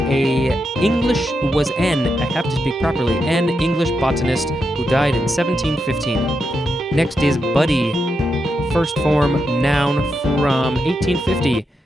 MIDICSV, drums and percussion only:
0, 0, Header, 1, 2, 480
1, 0, Start_track
1, 0, Key_signature, -2, "major"
1, 0, Tempo, 513259
1, 952, Time_signature, 4, 2, 24, 8
1, 10834, End_track
2, 0, Start_track
2, 0, Title_t, "Drums"
2, 110, Note_on_c, 9, 63, 87
2, 204, Note_off_c, 9, 63, 0
2, 221, Note_on_c, 9, 38, 78
2, 314, Note_off_c, 9, 38, 0
2, 348, Note_on_c, 9, 63, 85
2, 442, Note_off_c, 9, 63, 0
2, 466, Note_on_c, 9, 36, 92
2, 466, Note_on_c, 9, 38, 28
2, 466, Note_on_c, 9, 64, 83
2, 559, Note_off_c, 9, 64, 0
2, 560, Note_off_c, 9, 36, 0
2, 560, Note_off_c, 9, 38, 0
2, 708, Note_on_c, 9, 63, 73
2, 708, Note_on_c, 9, 64, 84
2, 711, Note_on_c, 9, 38, 71
2, 801, Note_off_c, 9, 63, 0
2, 801, Note_off_c, 9, 64, 0
2, 805, Note_off_c, 9, 38, 0
2, 841, Note_on_c, 9, 38, 70
2, 935, Note_off_c, 9, 38, 0
2, 950, Note_on_c, 9, 36, 93
2, 1044, Note_off_c, 9, 36, 0
2, 1075, Note_on_c, 9, 63, 81
2, 1082, Note_on_c, 9, 38, 84
2, 1168, Note_off_c, 9, 63, 0
2, 1175, Note_off_c, 9, 38, 0
2, 1429, Note_on_c, 9, 38, 29
2, 1431, Note_on_c, 9, 36, 107
2, 1523, Note_off_c, 9, 38, 0
2, 1525, Note_off_c, 9, 36, 0
2, 1553, Note_on_c, 9, 38, 69
2, 1647, Note_off_c, 9, 38, 0
2, 1672, Note_on_c, 9, 64, 74
2, 1765, Note_off_c, 9, 64, 0
2, 1801, Note_on_c, 9, 38, 29
2, 1895, Note_off_c, 9, 38, 0
2, 1913, Note_on_c, 9, 63, 64
2, 1914, Note_on_c, 9, 36, 95
2, 1919, Note_on_c, 9, 38, 72
2, 2007, Note_off_c, 9, 63, 0
2, 2008, Note_off_c, 9, 36, 0
2, 2012, Note_off_c, 9, 38, 0
2, 2050, Note_on_c, 9, 63, 75
2, 2144, Note_off_c, 9, 63, 0
2, 2156, Note_on_c, 9, 38, 73
2, 2249, Note_off_c, 9, 38, 0
2, 2291, Note_on_c, 9, 63, 72
2, 2385, Note_off_c, 9, 63, 0
2, 2394, Note_on_c, 9, 36, 93
2, 2400, Note_on_c, 9, 64, 69
2, 2488, Note_off_c, 9, 36, 0
2, 2493, Note_off_c, 9, 64, 0
2, 2631, Note_on_c, 9, 38, 75
2, 2636, Note_on_c, 9, 63, 64
2, 2636, Note_on_c, 9, 64, 66
2, 2725, Note_off_c, 9, 38, 0
2, 2729, Note_off_c, 9, 63, 0
2, 2729, Note_off_c, 9, 64, 0
2, 2761, Note_on_c, 9, 38, 69
2, 2854, Note_off_c, 9, 38, 0
2, 2873, Note_on_c, 9, 36, 102
2, 2966, Note_off_c, 9, 36, 0
2, 2995, Note_on_c, 9, 38, 80
2, 3007, Note_on_c, 9, 63, 65
2, 3088, Note_off_c, 9, 38, 0
2, 3100, Note_off_c, 9, 63, 0
2, 3118, Note_on_c, 9, 38, 31
2, 3211, Note_off_c, 9, 38, 0
2, 3355, Note_on_c, 9, 38, 31
2, 3356, Note_on_c, 9, 36, 102
2, 3448, Note_off_c, 9, 38, 0
2, 3449, Note_off_c, 9, 36, 0
2, 3483, Note_on_c, 9, 38, 65
2, 3576, Note_off_c, 9, 38, 0
2, 3596, Note_on_c, 9, 64, 68
2, 3690, Note_off_c, 9, 64, 0
2, 3725, Note_on_c, 9, 38, 28
2, 3818, Note_off_c, 9, 38, 0
2, 3835, Note_on_c, 9, 38, 73
2, 3836, Note_on_c, 9, 36, 90
2, 3840, Note_on_c, 9, 63, 61
2, 3928, Note_off_c, 9, 38, 0
2, 3930, Note_off_c, 9, 36, 0
2, 3934, Note_off_c, 9, 63, 0
2, 3960, Note_on_c, 9, 63, 68
2, 4054, Note_off_c, 9, 63, 0
2, 4074, Note_on_c, 9, 38, 77
2, 4168, Note_off_c, 9, 38, 0
2, 4206, Note_on_c, 9, 63, 66
2, 4300, Note_off_c, 9, 63, 0
2, 4314, Note_on_c, 9, 38, 30
2, 4315, Note_on_c, 9, 36, 100
2, 4316, Note_on_c, 9, 64, 69
2, 4408, Note_off_c, 9, 38, 0
2, 4409, Note_off_c, 9, 36, 0
2, 4409, Note_off_c, 9, 64, 0
2, 4556, Note_on_c, 9, 63, 62
2, 4558, Note_on_c, 9, 38, 71
2, 4649, Note_off_c, 9, 63, 0
2, 4651, Note_off_c, 9, 38, 0
2, 4679, Note_on_c, 9, 38, 70
2, 4773, Note_off_c, 9, 38, 0
2, 4796, Note_on_c, 9, 36, 99
2, 4889, Note_off_c, 9, 36, 0
2, 4923, Note_on_c, 9, 63, 65
2, 4924, Note_on_c, 9, 38, 78
2, 5017, Note_off_c, 9, 63, 0
2, 5018, Note_off_c, 9, 38, 0
2, 5266, Note_on_c, 9, 38, 28
2, 5271, Note_on_c, 9, 36, 103
2, 5360, Note_off_c, 9, 38, 0
2, 5365, Note_off_c, 9, 36, 0
2, 5402, Note_on_c, 9, 38, 70
2, 5495, Note_off_c, 9, 38, 0
2, 5512, Note_on_c, 9, 64, 72
2, 5606, Note_off_c, 9, 64, 0
2, 5752, Note_on_c, 9, 36, 85
2, 5752, Note_on_c, 9, 63, 64
2, 5757, Note_on_c, 9, 38, 70
2, 5846, Note_off_c, 9, 36, 0
2, 5846, Note_off_c, 9, 63, 0
2, 5850, Note_off_c, 9, 38, 0
2, 5874, Note_on_c, 9, 63, 82
2, 5967, Note_off_c, 9, 63, 0
2, 5992, Note_on_c, 9, 38, 77
2, 6086, Note_off_c, 9, 38, 0
2, 6115, Note_on_c, 9, 63, 73
2, 6209, Note_off_c, 9, 63, 0
2, 6227, Note_on_c, 9, 64, 79
2, 6230, Note_on_c, 9, 36, 96
2, 6320, Note_off_c, 9, 64, 0
2, 6324, Note_off_c, 9, 36, 0
2, 6467, Note_on_c, 9, 63, 78
2, 6467, Note_on_c, 9, 64, 90
2, 6468, Note_on_c, 9, 38, 77
2, 6561, Note_off_c, 9, 38, 0
2, 6561, Note_off_c, 9, 63, 0
2, 6561, Note_off_c, 9, 64, 0
2, 6594, Note_on_c, 9, 38, 72
2, 6687, Note_off_c, 9, 38, 0
2, 6706, Note_on_c, 9, 36, 99
2, 6706, Note_on_c, 9, 38, 31
2, 6799, Note_off_c, 9, 36, 0
2, 6800, Note_off_c, 9, 38, 0
2, 6833, Note_on_c, 9, 38, 77
2, 6835, Note_on_c, 9, 63, 80
2, 6926, Note_off_c, 9, 38, 0
2, 6929, Note_off_c, 9, 63, 0
2, 6942, Note_on_c, 9, 38, 28
2, 7035, Note_off_c, 9, 38, 0
2, 7183, Note_on_c, 9, 36, 106
2, 7184, Note_on_c, 9, 38, 28
2, 7277, Note_off_c, 9, 36, 0
2, 7278, Note_off_c, 9, 38, 0
2, 7312, Note_on_c, 9, 38, 73
2, 7405, Note_off_c, 9, 38, 0
2, 7662, Note_on_c, 9, 36, 87
2, 7663, Note_on_c, 9, 38, 74
2, 7663, Note_on_c, 9, 63, 75
2, 7756, Note_off_c, 9, 36, 0
2, 7756, Note_off_c, 9, 63, 0
2, 7757, Note_off_c, 9, 38, 0
2, 7794, Note_on_c, 9, 63, 87
2, 7888, Note_off_c, 9, 63, 0
2, 7906, Note_on_c, 9, 38, 80
2, 8000, Note_off_c, 9, 38, 0
2, 8026, Note_on_c, 9, 63, 83
2, 8120, Note_off_c, 9, 63, 0
2, 8140, Note_on_c, 9, 36, 99
2, 8145, Note_on_c, 9, 64, 90
2, 8234, Note_off_c, 9, 36, 0
2, 8239, Note_off_c, 9, 64, 0
2, 8382, Note_on_c, 9, 38, 71
2, 8386, Note_on_c, 9, 63, 85
2, 8475, Note_off_c, 9, 38, 0
2, 8480, Note_off_c, 9, 63, 0
2, 8508, Note_on_c, 9, 38, 70
2, 8602, Note_off_c, 9, 38, 0
2, 8620, Note_on_c, 9, 36, 101
2, 8621, Note_on_c, 9, 38, 28
2, 8714, Note_off_c, 9, 36, 0
2, 8715, Note_off_c, 9, 38, 0
2, 8745, Note_on_c, 9, 63, 84
2, 8751, Note_on_c, 9, 38, 82
2, 8838, Note_off_c, 9, 63, 0
2, 8844, Note_off_c, 9, 38, 0
2, 8863, Note_on_c, 9, 38, 28
2, 8956, Note_off_c, 9, 38, 0
2, 9100, Note_on_c, 9, 36, 108
2, 9194, Note_off_c, 9, 36, 0
2, 9229, Note_on_c, 9, 38, 64
2, 9323, Note_off_c, 9, 38, 0
2, 9336, Note_on_c, 9, 64, 85
2, 9430, Note_off_c, 9, 64, 0
2, 9467, Note_on_c, 9, 38, 26
2, 9560, Note_off_c, 9, 38, 0
2, 9576, Note_on_c, 9, 63, 75
2, 9577, Note_on_c, 9, 38, 73
2, 9579, Note_on_c, 9, 36, 93
2, 9669, Note_off_c, 9, 63, 0
2, 9670, Note_off_c, 9, 38, 0
2, 9672, Note_off_c, 9, 36, 0
2, 9702, Note_on_c, 9, 63, 83
2, 9796, Note_off_c, 9, 63, 0
2, 9823, Note_on_c, 9, 38, 80
2, 9917, Note_off_c, 9, 38, 0
2, 9949, Note_on_c, 9, 63, 81
2, 10043, Note_off_c, 9, 63, 0
2, 10056, Note_on_c, 9, 64, 76
2, 10059, Note_on_c, 9, 36, 98
2, 10062, Note_on_c, 9, 38, 30
2, 10150, Note_off_c, 9, 64, 0
2, 10152, Note_off_c, 9, 36, 0
2, 10156, Note_off_c, 9, 38, 0
2, 10291, Note_on_c, 9, 63, 70
2, 10291, Note_on_c, 9, 64, 76
2, 10303, Note_on_c, 9, 38, 76
2, 10385, Note_off_c, 9, 63, 0
2, 10385, Note_off_c, 9, 64, 0
2, 10396, Note_off_c, 9, 38, 0
2, 10426, Note_on_c, 9, 38, 73
2, 10519, Note_off_c, 9, 38, 0
2, 10537, Note_on_c, 9, 36, 102
2, 10538, Note_on_c, 9, 48, 58
2, 10631, Note_off_c, 9, 36, 0
2, 10632, Note_off_c, 9, 48, 0
2, 10663, Note_on_c, 9, 63, 71
2, 10665, Note_on_c, 9, 48, 51
2, 10756, Note_off_c, 9, 63, 0
2, 10758, Note_off_c, 9, 48, 0
2, 10777, Note_on_c, 9, 38, 67
2, 10779, Note_on_c, 9, 64, 67
2, 10834, Note_off_c, 9, 38, 0
2, 10834, Note_off_c, 9, 64, 0
2, 10834, End_track
0, 0, End_of_file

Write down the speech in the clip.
a English was an, I have to speak properly, an English botanist who died in 1715. Next is Buddy, first form noun from 1850.